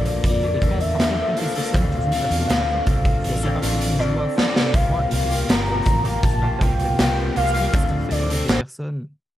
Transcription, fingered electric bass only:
Already playing: A#1
0.24 F2
0.62 E2
1.74 D2
2.31 E2
2.50 D2
2.87 C2
3.25 A1
3.63 A1
4.74 C2
5.12 C2
5.50 G1
5.87 A1
6.24 A#1
6.61 C2
6.99 C2
7.37 C2
7.74 D2
8.11 D2
8.48 A1

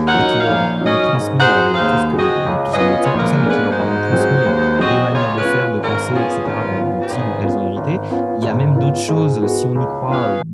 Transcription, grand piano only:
Already playing: D#2
0.14 F#3 C#4 D#4
0.48 A#1
0.81 F#3 C#4 D#4
1.15 G#2
1.47 G#3 C4 F#4
1.80 D#2
2.13 G#3 C4 F#4
2.46 C#2
2.80 B3 C#4 F4
3.13 A#1
3.45 G#3 A#3 B3 D4
3.80 G#2
4.12 F#3 G#3 C4
4.46 D#2
4.78 F#3 G#3 C4
5.12 C#2
5.44 B3 C#4 F4
5.78 G#1
6.11 B3 C#4 F4
6.45 G#1
6.77 B3 C#4 F4
7.10 G#1
7.43 B3 C#4 F4
7.76 G#1
8.11 B3 C#4 F4
8.42 G#1 G#2
8.76 B3 C#4 F4
9.08 G#2 G#3
9.42 G#3 B3 F#4
9.75 C#2
10.09 B3 C#4 F4

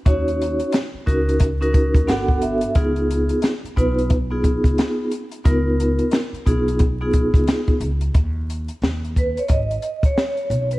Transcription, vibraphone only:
0.05 C#4 D#4 F#4 C#5
1.06 C#4 D#4 F#4 A#4
1.61 C#4 D#4 F#4 A#4
2.07 B3 D4 F#4 A4 F#5
2.42 E5
2.75 B3 D#4 F4 G#4
3.76 B3 D#4 F4 B4
4.30 B3 D#4 F4 G#4
5.44 B3 D#4 F4 A#4
6.46 B3 D#4 F4 G#4
7.01 B3 D#4 F4 G#4
9.18 B4
9.39 C#5
9.51 D#5
10.06 C#5
10.73 B4

